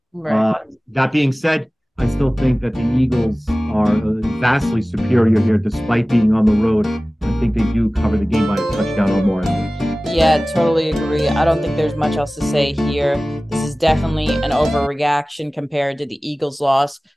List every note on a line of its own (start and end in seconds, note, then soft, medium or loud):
1.98 2.59 G1 medium
1.98 2.21 D3 soft
1.98 2.21 F3 medium
1.98 2.21 A#3 medium
1.98 2.21 D4 medium
1.98 2.21 G4 medium
2.37 2.49 D3 medium
2.37 2.48 F3 medium
2.37 2.49 A#3 medium
2.37 2.49 D4 medium
2.37 2.49 G4 medium
2.73 3.33 D2 medium
2.73 2.96 D3 medium
2.73 2.96 F3 medium
2.73 2.96 A#3 medium
2.73 2.96 D4 medium
2.73 2.96 G4 medium
3.12 3.23 D3 medium
3.12 3.23 F3 medium
3.12 3.23 A#3 medium
3.12 3.23 D4 medium
3.12 3.24 G4 medium
3.47 4.08 D#2 medium
3.47 3.70 D#3 medium
3.47 3.70 A#3 medium
3.47 3.70 C#4 medium
3.47 3.70 G4 medium
3.47 3.70 A#4 medium
3.85 3.97 D#3 medium
3.85 3.97 A#3 medium
3.85 3.97 C#4 medium
3.85 3.97 G4 medium
3.85 3.98 A#4 medium
4.22 4.54 D#2 medium
4.22 4.45 D#3 medium
4.22 4.45 A#3 medium
4.22 4.45 C#4 medium
4.22 4.45 G4 medium
4.22 4.45 A#4 medium
4.60 4.92 F2 medium
4.60 4.72 D#3 medium
4.60 4.72 A#3 medium
4.60 4.72 C#4 medium
4.60 4.72 G4 medium
4.60 4.73 A#4 medium
4.97 5.57 G2 medium
4.97 5.19 D3 medium
4.97 5.19 F3 medium
4.97 5.19 A#3 medium
4.97 5.19 D4 medium
4.97 5.19 G4 medium
5.36 5.47 D3 medium
5.36 5.47 F3 medium
5.36 5.47 A#3 medium
5.36 5.47 D4 medium
5.36 5.47 G4 medium
5.72 6.31 D2 medium
5.72 5.94 D3 medium
5.72 5.94 F3 medium
5.72 5.94 A#3 medium
5.72 5.95 D4 medium
5.72 5.95 G4 medium
6.09 6.21 D3 medium
6.09 6.21 F3 medium
6.09 6.21 A#3 medium
6.09 6.21 D4 medium
6.09 6.22 G4 medium
6.47 7.06 D#2 medium
6.47 6.68 D#3 medium
6.47 6.68 A#3 medium
6.47 6.69 C#4 medium
6.47 6.69 G4 medium
6.47 6.69 A#4 medium
6.84 6.95 D#3 medium
6.84 6.95 A#3 medium
6.84 6.95 C#4 medium
6.84 6.95 G4 medium
6.84 6.96 A#4 medium
7.21 7.81 A#1 medium
7.21 7.43 D#3 medium
7.21 7.43 A#3 medium
7.21 7.43 C#4 medium
7.21 7.44 G4 medium
7.21 7.43 A#4 medium
7.58 7.70 D#3 medium
7.58 7.70 A#3 medium
7.58 7.70 C#4 medium
7.58 7.70 G4 medium
7.58 7.70 A#4 medium
7.95 8.55 D2 medium
7.95 8.17 D3 medium
7.95 8.17 A3 medium
7.95 8.17 D4 medium
7.95 8.17 F4 medium
7.95 8.18 A4 medium
8.33 8.44 D3 medium
8.33 8.44 A3 medium
8.33 8.44 D4 medium
8.33 8.45 F4 medium
8.33 8.44 A4 loud
8.33 8.58 A4 medium
8.57 8.70 D4 soft
8.57 8.70 F4 soft
8.57 8.70 A4 medium
8.57 8.69 C5 medium
8.69 9.29 A1 medium
8.69 8.92 D3 medium
8.69 8.92 A3 medium
8.69 8.92 D4 medium
8.69 8.92 F4 medium
8.69 8.92 A4 medium
8.69 9.28 D5 medium
9.07 9.18 D3 medium
9.07 9.18 A3 medium
9.07 9.19 D4 medium
9.07 9.19 F4 medium
9.07 9.19 A4 medium
9.28 9.46 C5 medium
9.43 10.03 G1 medium
9.43 9.65 D3 medium
9.43 9.65 G3 medium
9.43 9.65 A#3 medium
9.43 9.65 D4 medium
9.43 9.65 G4 medium
9.43 10.01 F5 loud
9.80 9.92 D3 medium
9.80 9.92 G3 medium
9.80 9.92 A#3 medium
9.80 9.92 D4 medium
9.80 9.92 G4 medium
10.04 10.18 A#3 soft
10.04 10.18 D4 soft
10.04 10.17 G4 medium
10.04 10.11 E5 medium
10.17 10.77 D2 medium
10.17 10.40 D3 medium
10.17 10.40 G3 medium
10.17 10.40 A#3 medium
10.17 10.40 D4 medium
10.17 10.40 G4 medium
10.17 10.76 D5 loud
10.55 10.67 D3 medium
10.55 10.67 G3 medium
10.55 10.67 A#3 medium
10.55 10.67 D4 medium
10.55 10.67 G4 medium
10.76 10.96 C5 loud
10.92 11.51 D2 medium
10.92 11.14 D3 medium
10.92 11.14 A3 medium
10.92 11.14 D4 medium
10.92 11.14 F4 medium
10.92 11.14 A4 medium
10.96 11.18 C5 medium
11.19 11.92 D5 medium
11.28 11.40 D3 medium
11.28 11.40 A3 medium
11.28 11.41 D4 medium
11.28 11.41 F4 medium
11.28 11.41 A4 medium
11.51 11.65 D4 soft
11.51 11.66 F4 medium
11.51 11.65 A4 medium
11.66 12.25 A1 medium
11.66 11.87 D3 medium
11.66 11.88 A3 medium
11.66 11.88 D4 medium
11.66 11.88 F4 medium
11.66 11.88 A4 medium
11.92 12.24 C5 medium
12.03 12.15 D3 medium
12.03 12.15 A3 medium
12.03 12.15 D4 medium
12.03 12.15 F4 medium
12.03 12.15 A4 medium
12.40 13.00 D2 medium
12.40 12.62 D3 medium
12.40 12.62 A3 medium
12.40 12.62 D4 medium
12.40 12.62 F4 medium
12.40 12.62 A4 medium
12.78 12.89 D3 medium
12.78 12.89 A3 medium
12.78 12.89 D4 medium
12.78 12.89 F4 medium
12.78 12.89 A4 medium
13.01 13.13 D4 soft
13.01 13.14 F4 soft
13.01 13.14 A4 medium
13.14 13.74 A1 medium
13.14 13.36 D3 medium
13.14 13.36 A3 medium
13.14 13.36 D4 medium
13.14 13.36 F4 medium
13.14 13.36 A4 medium
13.52 13.63 D3 medium
13.52 13.63 A3 medium
13.52 13.63 D4 medium
13.52 13.63 F4 medium
13.52 13.63 A4 loud
13.87 14.47 G1 medium
13.87 14.10 D3 medium
13.87 14.10 G3 medium
13.87 14.10 A#3 medium
13.87 14.10 D4 medium
13.87 14.10 G4 medium
14.26 14.37 D3 medium
14.26 14.37 G3 medium
14.26 14.37 A#3 medium
14.26 14.37 D4 medium
14.26 14.38 G4 medium
14.26 14.49 C5 medium
14.49 14.62 A#3 soft
14.49 14.61 D4 medium
14.49 14.62 G4 medium
14.49 14.64 E5 medium
14.61 14.88 D2 medium
14.61 14.84 D3 medium
14.61 14.84 G3 medium
14.61 14.84 A#3 medium
14.61 14.84 D4 medium
14.61 14.84 G4 medium
14.65 14.88 F5 medium